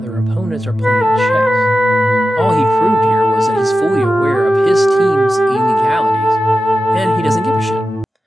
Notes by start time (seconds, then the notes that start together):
Already playing: A2
0.82 B4
1.01 A4
1.18 B4
1.31 C5
1.47 B4
2.31 B4
2.41 A4
3.57 G4
4.04 F4
4.34 G4
4.44 A2
5.55 A4